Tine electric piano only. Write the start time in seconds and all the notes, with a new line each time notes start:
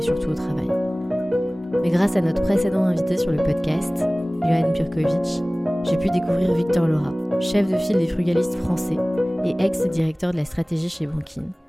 0.06 F#3 B3 D#4 F#4
0.37 F#3 B3 D#4 F#4
0.68 F#3 B3 D#4 F#4
1.72 F#3 B3 D#4 F#4
2.02 F#3 B3 D#4 F#4
2.34 F#3 B3 D#4 F#4
3.37 F3 A#3 C#4 F4
3.68 F3 A#3 C#4 F4
3.99 F3 A#3 C#4 G#4
5.02 F3 A#3 C#4 F4
5.33 F3 A#3 C#4 F4
5.64 F3 A#3 C#4 F4
6.68 F#3 B3 D#4 F#4
6.99 F#3 B3 D#4 F#4
7.30 F#3 B3 D#4 F#4
8.34 F#3 B3 D#4 F#4
8.64 F#3 B3 D#4 F#4
8.96 F#3 B3 D#4 F#4